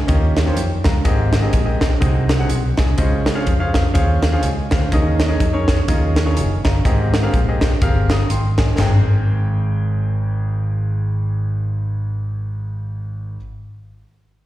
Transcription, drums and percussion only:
0.08 kick loud
0.08 closed hi-hat loud
0.37 snare loud
0.37 closed hi-hat medium
0.57 closed hi-hat loud
0.84 kick loud
0.84 snare loud
0.84 closed hi-hat medium
1.05 kick loud
1.05 closed hi-hat loud
1.33 snare loud
1.33 closed hi-hat medium
1.53 kick medium
1.53 closed hi-hat medium
1.81 kick medium
1.81 snare loud
1.81 closed hi-hat medium
2.02 kick loud
2.02 closed hi-hat loud
2.29 snare loud
2.29 closed hi-hat medium
2.49 closed hi-hat loud
2.77 kick loud
2.77 snare loud
2.77 closed hi-hat medium
2.98 kick loud
2.98 closed hi-hat loud
3.26 snare loud
3.26 closed hi-hat medium
3.47 kick medium
3.47 closed hi-hat medium
3.74 kick medium
3.74 snare loud
3.74 closed hi-hat medium
3.95 kick loud
3.95 closed hi-hat loud
4.22 snare loud
4.22 closed hi-hat medium
4.43 closed hi-hat loud
4.71 kick loud
4.71 snare loud
4.71 closed hi-hat medium
4.92 kick loud
4.92 closed hi-hat loud
5.20 snare loud
5.20 closed hi-hat medium
5.40 kick medium
5.40 closed hi-hat loud
5.68 kick loud
5.68 snare loud
5.68 closed hi-hat medium
5.88 kick loud
5.88 closed hi-hat loud
6.16 snare loud
6.16 closed hi-hat medium
6.37 closed hi-hat loud
6.65 kick loud
6.65 snare loud
6.65 closed hi-hat medium
6.85 kick loud
6.85 closed hi-hat loud
7.14 snare loud
7.14 closed hi-hat medium
7.34 kick medium
7.34 closed hi-hat medium
7.61 kick medium
7.61 snare loud
7.61 closed hi-hat medium
7.82 kick loud
7.82 closed hi-hat loud
8.10 snare loud
8.10 closed hi-hat medium
8.30 closed hi-hat loud
8.58 kick loud
8.58 snare loud
8.58 closed hi-hat medium
8.78 snare loud
8.78 floor tom loud
8.78 splash medium

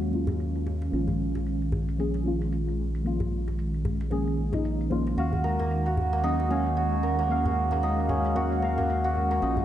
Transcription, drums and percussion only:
0.02 shaker soft
0.13 djembe tone soft
0.27 djembe tone medium
0.27 djembe bass medium
0.27 shaker medium
0.40 shaker medium
0.55 shaker soft
0.66 djembe tone medium
0.82 djembe slap soft
0.82 shaker medium
0.93 shaker soft
1.08 djembe bass medium
1.08 shaker soft
1.35 djembe tone medium
1.35 shaker medium
1.46 shaker soft
1.62 shaker soft
1.72 djembe bass medium
1.88 shaker medium
1.99 shaker medium
2.14 djembe slap soft
2.14 shaker soft
2.41 shaker medium
2.52 shaker medium
2.68 shaker soft
2.94 shaker medium
3.06 shaker soft
3.20 djembe bass medium
3.20 shaker soft
3.47 djembe tone medium
3.47 shaker medium
3.59 shaker medium
3.74 shaker soft
3.85 djembe bass medium
4.01 djembe slap soft
4.01 shaker medium
4.11 djembe tone medium
4.11 shaker soft
4.27 shaker soft
4.37 djembe tone soft
4.53 djembe tone medium
4.53 djembe bass medium
4.53 shaker medium
4.65 shaker soft
4.80 shaker soft
4.91 djembe tone medium
5.07 djembe slap soft
5.07 shaker medium
5.18 shaker soft
5.33 djembe bass medium
5.33 shaker soft
5.59 djembe tone medium
5.59 shaker medium
5.71 shaker soft
5.86 shaker soft
5.97 djembe bass medium
6.13 shaker medium
6.24 shaker soft
6.39 djembe slap soft
6.39 shaker soft
6.66 shaker medium
6.77 shaker soft
6.93 shaker soft
7.19 shaker medium
7.30 shaker soft
7.45 djembe bass medium
7.45 shaker soft
7.71 djembe tone medium
7.71 shaker medium
7.83 shaker soft
7.99 shaker soft
8.09 djembe bass medium
8.25 djembe slap soft
8.25 shaker medium
8.36 djembe tone medium
8.36 shaker soft
8.52 shaker soft
8.63 djembe tone soft
8.78 djembe tone soft
8.78 djembe bass medium
8.78 shaker medium
8.89 shaker soft
9.05 shaker soft
9.15 djembe tone medium
9.31 djembe slap soft
9.31 shaker medium
9.42 shaker soft
9.57 djembe bass medium
9.57 shaker soft

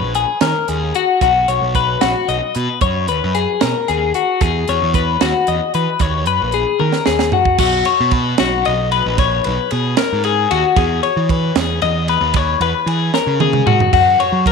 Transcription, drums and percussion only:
0.15 closed hi-hat medium
0.41 snare medium
0.41 closed hi-hat medium
0.68 closed hi-hat medium
0.95 closed hi-hat medium
1.21 kick medium
1.21 closed hi-hat medium
1.48 closed hi-hat medium
1.75 kick medium
1.75 closed hi-hat medium
2.01 snare loud
2.01 closed hi-hat medium
2.28 closed hi-hat medium
2.55 closed hi-hat medium
2.81 kick medium
2.81 closed hi-hat medium
3.08 closed hi-hat medium
3.35 closed hi-hat medium
3.61 snare medium
3.61 closed hi-hat medium
3.88 closed hi-hat medium
4.14 closed hi-hat medium
4.41 kick medium
4.41 closed hi-hat medium
4.68 closed hi-hat medium
4.94 kick medium
4.94 closed hi-hat medium
5.21 snare loud
5.21 closed hi-hat medium
5.47 closed hi-hat medium
5.74 closed hi-hat medium
5.99 kick medium
5.99 closed hi-hat medium
6.26 closed hi-hat medium
6.52 closed hi-hat medium
6.79 high tom soft
6.93 snare medium
7.06 snare medium
7.19 snare medium
7.32 floor tom medium
7.45 kick medium
7.58 kick loud
7.58 crash loud
7.85 ride medium
8.11 kick medium
8.11 ride medium
8.38 snare loud
8.38 ride medium
8.65 ride medium
8.92 ride medium
9.18 kick medium
9.18 ride medium
9.44 ride medium
9.71 ride medium
9.97 snare loud
9.97 ride loud
10.24 ride medium
10.51 ride medium
10.76 kick loud
10.76 ride medium
11.03 ride medium
11.29 kick medium
11.29 ride medium
11.56 snare loud
11.56 ride medium
11.82 ride medium
12.08 ride medium
12.34 kick loud
12.34 ride medium
12.61 ride medium
12.87 ride medium
13.14 snare medium
13.40 high tom medium
13.53 mid tom medium
13.67 mid tom loud
13.80 floor tom medium
13.93 kick medium
13.93 crash medium
14.20 ride medium
14.46 kick medium
14.46 ride medium

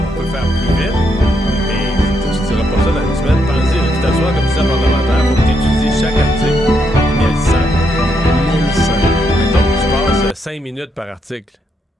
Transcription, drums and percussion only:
0.69 taiko medium
1.20 taiko medium
1.99 taiko medium
2.77 taiko medium
3.29 taiko medium
4.08 taiko medium
4.86 taiko medium
5.38 taiko loud
6.16 taiko medium
6.68 taiko high medium
6.94 taiko mid loud
7.20 taiko low loud
7.46 taiko loud
8.25 taiko medium
9.03 taiko medium
9.55 taiko loud

